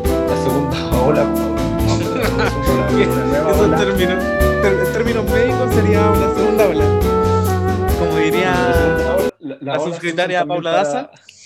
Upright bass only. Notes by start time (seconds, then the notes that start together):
0.05 E2
0.26 E2
0.92 D2
1.57 A1
1.79 A1
2.00 A1
2.23 A#1
2.67 C2
3.31 E2
3.53 E2
3.74 C2
3.95 D#2
4.40 D2
5.05 A1
5.27 A1
5.49 A1
5.71 F#2
6.14 B1
6.79 F#2
7.01 F#2
7.23 F#2
7.88 E2
8.53 F2
8.75 G2
8.96 D2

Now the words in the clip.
la segunda ola, no, en verdad no una segunda ola, pero una nueva ola. Término, en términos médicos sería una segunda ola. Como diría la, la, secretaria Paula Daza.